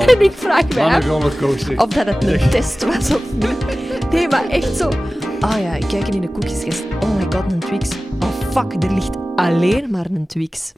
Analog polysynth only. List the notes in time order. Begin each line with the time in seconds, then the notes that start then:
0.01 D4 F4 G4 B4
0.12 C4 D#4 G4 A#4
0.41 C4 D#4 G4 A#4
1.21 C4 D#4 G4 A#4
2.11 C4 D#4 G4 A#4
2.41 C4 D#4 G4 A#4
2.51 G#3 C4 D#4 G4
2.81 G#3 C4 D#4 G4
3.61 G#3 C4 D#4 G4
4.91 A#3 C4 D#4 G4
5.21 A#3 C4 D#4 G4
6.01 A#3 C4 D#4 G4
6.91 A#3 C4 D#4 G4
7.21 A#3 C4 D#4 G4
7.32 G#3 C4 D#4 G4
7.61 G#3 C4 D#4 G4
8.41 G#3 C4 D#4 G4
9.71 A#3 C4 D#4 G4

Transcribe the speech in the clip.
en ik vraag een af rollercoaster. of dat het een test was of niet. Nee, maar echt zo... Oh ja, ik kijk in de koekjeskast. Oh my god, een Twix. Oh fuck, er ligt alleen maar een Twix.